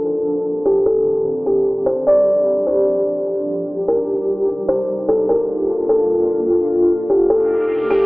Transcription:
<<
  \new Staff \with { instrumentName = "Kalimba" } { \time 4/4 \key ees \lydian \tempo 4 = 149 r4. g'8 a'4. g'8 | r8 c''8 d''4. c''4. | r4. bes'8 r4. c''8 | r8 a'8 bes'4. a'4. |
r4. g'8 a'4. g'8 | }
  \new Staff \with { instrumentName = "Ambient pad" } { \time 4/4 \key ees \lydian << { <bes, g'>1~ | <bes, g'>1 | <c g'>1 | <bes, f'>1 |
<c g'>1 | } \\ { <ees c'>1 | <f d'>1 | <g ees'>1 | <bes d'>1 |
<bes ees'>1 | } >> }
>>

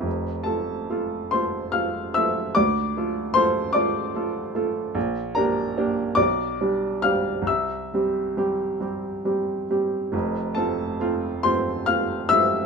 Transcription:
\new Staff \with { instrumentName = "Upright piano" } { \time 6/8 \key f \major \tempo 4. = 47 << { r8 <a' a''>4 <c'' c'''>8 <f'' f'''>8 <e'' e'''>8 | <d'' d'''>4 <c'' c'''>8 <d'' d'''>4. | r8 <bes' bes''>4 <d'' d'''>4 <f'' f'''>8 | <e'' e'''>4. r4. |
r8 <a' a''>4 <c'' c'''>8 <f'' f'''>8 <e'' e'''>8 | } \\ { <f,, f,>8 <a f'>8 <a f' a'>8 <a f' a'>8 <a f' a'>8 <a f' a'>8 | d,8 <a f' a'>8 <a f' a'>8 <a f' a'>8 <a f' a'>8 <a f' a'>8 | bes,,8 <bes d' g'>8 <bes d' g'>8 b,,8 <g d' g'>8 <g d' g'>8 | c,8 <g c' g'>8 <g c' g'>8 <g c' g'>8 <g c' g'>8 <g c' g'>8 |
<f,, f,>8 <a c' f'>8 <a c' f'>8 <a c' f'>8 <a c' f'>8 <a c' f'>8 | } >> }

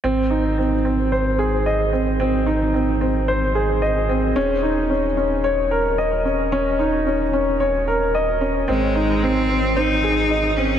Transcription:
<<
  \new Staff \with { instrumentName = "Upright piano" } { \time 4/4 \key aes \mixolydian \tempo 4 = 111 c'8 ees'8 c'8 c'8 c''8 aes'8 ees''8 c'8 | c'8 ees'8 c'8 c'8 c''8 aes'8 ees''8 c'8 | des'8 ees'8 des'8 des'8 des''8 bes'8 ees''8 des'8 | des'8 ees'8 des'8 des'8 des''8 bes'8 ees''8 des'8 |
c'8 ees'8 c'8 c'8 c''8 aes'8 ees''8 c'8 | }
  \new Staff \with { instrumentName = "Cello" } { \time 4/4 \key aes \mixolydian r1 | r1 | r1 | r1 |
aes4 c'4 ees'4. des'8 | }
  \new Staff \with { instrumentName = "Sub bass" } { \clef bass \time 4/4 \key aes \mixolydian aes,,1~ | aes,,1 | ees,,1~ | ees,,1 |
aes,,1 | }
>>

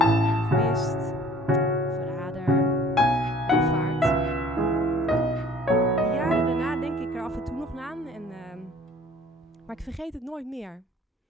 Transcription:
<<
  \new Staff \with { instrumentName = "Grand piano" } { \time 3/4 \key e \major \tempo 4 = 57 a''2~ a''8 r8 | gis''8 fis''8 e''4 dis''8 cis''16 dis''16 | e''2 r4 | }
  \new Staff \with { instrumentName = "Grand piano" } { \time 3/4 \key e \major a,,8 <cis cis' fis'>4 <cis cis' fis'>4 <cis cis' fis'>8 | b,,8 <dis b fis'>8 cis,8 <e gis gis'>8 b,,8 <fis b a'>8 | <e, e b gis'>2. | }
>>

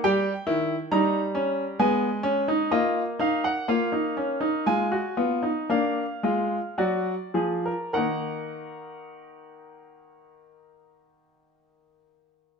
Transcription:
<<
  \new Staff \with { instrumentName = "Grand piano" } { \time 4/4 \key ees \minor \tempo 4 = 57 << { g''4 bes''4 aes''4 ees''8 f''16 ges''16 | f''4 aes''4 f''4 d''4 | <bes ees' ges''>1 | } \\ { g'8 fes'8 ees'8 des'8 ces'8 des'16 ees'16 f'8 ees'8 | f'16 ees'16 des'16 ees'16 f'16 ges'16 f'16 ees'16 d'8 f'8 ges'8 aes'16 bes'16 | bes'1 | } >> }
  \new Staff \with { instrumentName = "Grand piano" } { \clef bass \time 4/4 \key ees \minor g8 ees8 g4 aes4 bes4 | bes4 aes8 ces'8 bes8 aes8 ges8 f8 | ees1 | }
>>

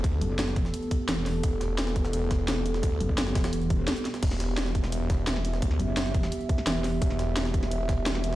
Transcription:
<<
  \new Staff \with { instrumentName = "Analog synth pad" } { \time 4/4 \key e \minor \tempo 4 = 172 << { a'1~ | a'1~ | a'1 | e''1~ |
e''1~ | e''1 | } \\ { <b g'>1~ | <b g'>1~ | <b g'>1~ | <b g'>1~ |
<b g'>1~ | <b g'>1 | } >> }
  \new Staff \with { instrumentName = "Wobble bass" } { \clef bass \time 4/4 \key e \minor r8 fis,,4. r4 e,,4 | r1 | r8 fis,,4. e,,4 r4 | r1 |
r8 fis,,4. r4 e,,4 | r1 | }
  \new Staff \with { instrumentName = "Detuned saw bass" } { \clef bass \time 4/4 \key e \minor d,8 r2. r8 | e,,2~ e,,8 e,,4. | d,8 r2. r8 | e,,2~ e,,8 e,,4. |
d,8 r2. r8 | e,,2~ e,,8 e,,4. | }
  \new DrumStaff \with { instrumentName = "Drums" } \drummode { \time 4/4 <hh bd>8 hh8 <hh sn>16 sn16 <hh bd>16 sn16 hh16 hh16 <hh bd>8 <hh sn>8 <hh hho sn>8 | <hh bd>8 <hh sn>8 <hh sn>16 sn16 <hh bd>16 sn16 hh8 <hh bd sn>8 <hh sn>8 hh16 sn16 | <hh bd>8 hh16 bd16 <hh sn>16 sn16 <hh bd sn>16 <hh sn>16 hh16 hh16 <hh bd>8 <hh sn>16 hh16 <hh sn>16 <hh sn>16 | <cymc hh bd>16 sn16 <hh sn>8 <hh sn>16 sn16 <hh bd>16 sn16 hh8 <hh bd sn>8 <hh sn>16 sn16 hh16 sn16 |
<hh bd>16 sn16 hh8 <hh sn>16 sn16 <hh bd>16 sn16 hh16 hh16 <hh bd>16 sn16 <hh sn>8 <hh hho sn>8 | <hh bd>16 sn16 <hh sn>8 <hh sn>16 sn16 <hh bd>16 sn16 hh8 <hh bd sn>8 <hh sn>16 sn16 hh8 | }
>>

